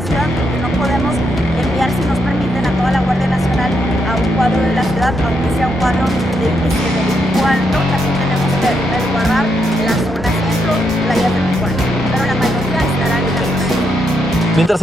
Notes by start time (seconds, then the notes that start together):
0.10 E1 E2 B2 E3 E4 B4 F#5, kick, floor tom
0.37 floor tom
0.73 B0 B1 F#2 B2 B3 F#4, kick
0.87 floor tom
1.00 mid tom
1.19 floor tom
1.37 E1 E2 B2 E3, kick, floor tom
1.62 B0 B1 F#2 B2, kick, floor tom
2.01 floor tom
2.63 F#1 F#2 C#3 F#3 C#4, kick, floor tom
2.91 floor tom
3.41 floor tom
3.53 B0 B1 F#2 B2 B3 B4, kick, mid tom
3.72 floor tom
3.91 floor tom
4.17 A1 A2 E3 A3 E4, kick, floor tom
4.55 floor tom
4.80 B0 B1 F#2 B3 F#4, snare, mid tom
4.99 floor tom
5.18 E1 E2 B2 E3 E4 F#5, kick, floor tom
5.44 floor tom
5.82 B0 B1 F#2 B2 B3 F#4, kick, floor tom
5.94 floor tom
6.08 snare
6.26 high tom
6.45 E1 E2 B2 E3, mid tom
6.58 floor tom
6.70 B0 B1 F#2 B2, kick, crash
7.09 closed hi-hat
7.34 snare, closed hi-hat
7.53 closed hi-hat
7.73 F#1 F#2 C#3 F#3, kick, closed hi-hat
7.98 closed hi-hat
8.36 closed hi-hat
8.50 snare, closed hi-hat
8.61 B0 B1 F#2 B2, snare, closed hi-hat
9.00 closed hi-hat
9.25 A1 A2 E3 A3, kick, closed hi-hat
9.63 closed hi-hat
9.76 closed hi-hat
9.88 B0 B1 F#2, snare, closed hi-hat
10.26 A1 A2 E3 A3, kick, closed hi-hat
10.52 closed hi-hat
10.71 snare, closed hi-hat
10.89 closed hi-hat
11.14 F#1 F#2 C#3 F#3, snare, closed hi-hat
11.53 B0 B1 F#2, closed hi-hat
11.66 snare, closed hi-hat
11.78 B0 B1 F#2 B2 B3 F#4 B4, kick, closed hi-hat
12.17 closed hi-hat
12.42 snare, closed hi-hat
12.61 closed hi-hat
12.79 F#1 F#2 C#3 F#3 C#4, kick, closed hi-hat
13.06 closed hi-hat
13.26 snare
13.44 closed hi-hat
13.57 snare, closed hi-hat
13.68 B0 B1 F#2 B2 B3 B4, snare, closed hi-hat
14.07 closed hi-hat
14.31 A1 A2 E3 A3 E4, kick, closed hi-hat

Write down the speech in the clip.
ciudad, porque no podemos enviar, si nos permiten, a toda la Guardia Nacional a un cuadro de la ciudad, aunque sea un cuadro de índice delictivo alto, también tenemos que resguardar la zona centro, playas de Tijuana, pero la mayoría estarán en la zona este. Mientras